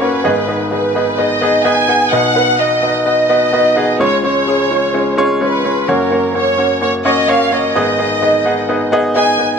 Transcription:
Already playing: grand piano F#1 F#2 A#4 C#5
0.00 grand piano A#3 C#4 F#4 C#5, violin section B4
0.24 grand piano G#1 G#2 B3 D#4 G#4 D#5
0.48 grand piano B3 D#4 G#4 D#5
0.71 grand piano B3 D#4 G#4 D#5, violin section B4
0.95 grand piano B3 D#4 G#4 D#5
1.18 grand piano B3 D#4 G#4 D#5, violin section D#5
1.41 grand piano B3 D#4 G#4 D#5
1.65 grand piano B3 D#4 G#4 D#5, violin section G#5
1.88 grand piano B3 D#4 G#4 F#5
2.12 grand piano B1 B2 B3 D#4 F#4 D#5, violin section F#5
2.35 grand piano B3 D#4 F#4 B4
2.59 grand piano B3 D#4 F#4 D#5, violin section D#5
2.82 grand piano B3 D#4 F#4 D#5
3.06 grand piano B3 D#4 F#4 D#5, violin section D#5
3.29 grand piano B3 D#4 F#4 D#5
3.53 grand piano B3 D#4 F#4 D#5
3.76 grand piano B3 D#4 F#4 G#4
4.00 grand piano C#2 C#3 G#3 C#4 F4 C#5, violin section C#5
4.24 grand piano G#3 C#4 F4 C#5, violin section C#5
4.47 grand piano G#3 C#4 F4 G#4
4.71 grand piano G#3 C#4 F4 C#5
4.94 grand piano G#3 C#4 F4 C#5
5.17 grand piano G#3 C#4 F4 C#5
5.41 grand piano G#3 C#4 F4 C#5, violin section B4
5.64 grand piano G#3 C#4 F4 C#5
5.88 grand piano F#1 F#2 A#3 C#4 F#4 C#5, violin section A#4
6.11 grand piano A#3 C#4 F#4 C#5
6.34 grand piano A#3 C#4 F#4 C#5, violin section C#5
6.58 grand piano A#3 C#4 F#4 C#5
6.81 grand piano A#3 C#4 F#4 C#5, violin section C#5
7.05 grand piano A#3 C#4 F#4 C#5, violin section D#5
7.28 grand piano A#3 C#4 F#4 C#5, violin section F5
7.52 grand piano A#3 C#4 F#4 C#5, violin section D#5
7.75 grand piano G#1 G#2 B3 D#4 G#4 D#5
7.99 grand piano B3 D#4 G#4 D#5
8.22 grand piano B3 D#4 G#4 D#5
8.45 grand piano B3 D#4 G#4 F#5
8.69 grand piano B3 D#4 G#4 D#5
8.92 grand piano B3 D#4 G#4 D#5
9.16 grand piano B3 D#4 G#4 D#5, violin section G#5
9.39 grand piano B3 D#4 G#4 D#5

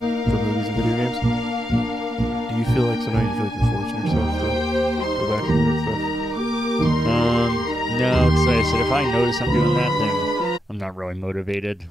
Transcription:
Already playing: viola section A#3 D#4, violin section A#4 F5
0.26 double bass section A#1, cello section A#2, viola section A#3 D#4
0.75 double bass section A#1, cello section A#2, viola section A#3 D#4
1.22 double bass section A#1, cello section A#2, viola section A#3 D4
1.71 double bass section A#1, cello section A#2, viola section A#3 D4
2.19 double bass section A#1, cello section A#2, viola section A#3 D4
2.65 double bass section A#1, cello section A#2, viola section A#3 D4, violin section G5
3.14 double bass section A#1, cello section A#2, viola section A#3 D4, violin section G#5
3.61 double bass section A#1, cello section A#2, viola section A#3 D4
4.07 double bass section D#2, cello section D#3, viola section G3 D#4, violin section C5 G5
4.54 viola section A#3 G4
5.00 viola section G3 D#4, violin section C6
5.46 double bass section D#2, cello section D#3, viola section A#3 G4, violin section A#4 A#5
5.92 viola section G3 D#4
6.37 viola section A#3 G4, violin section D6
6.81 double bass section D#2, cello section D#3, viola section G3 D#4, violin section C6
7.26 viola section A#3 G4
7.69 viola section G3 D#4, violin section A#5
8.14 double bass section D#2, cello section D#3, viola section A#3 G4, violin section G4 C6
8.60 viola section G3 D#4
9.05 viola section A#3 G4, violin section A#5
9.50 double bass section D2, cello section D3, viola section F3 F4, violin section B4 B5
9.97 viola section G#3 D4
10.40 viola section F3 F4, violin section A#5

